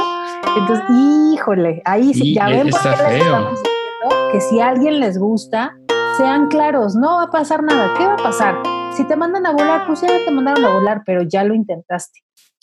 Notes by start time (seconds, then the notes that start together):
Already playing: G3 F4
0.43 G3 F4
0.71 F#4
0.86 G4
2.75 G4
3.20 C5
3.65 A#4
4.10 C3 C5
5.89 A#2 A#4
7.70 A#2 A#4
7.95 F3
8.18 A#3
8.41 C4
8.65 F4
9.58 G3 G4
9.88 F4
10.08 A#4
10.56 C5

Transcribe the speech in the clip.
Entonces, híjole, ahí sí, ya ven por qué les estamos diciendo que si a alguien les gusta, sean claros, no va a pasar nada. ¿Qué va a pasar? Si te mandan a volar, pues ya te mandaron a volar, pero ya lo intentaste.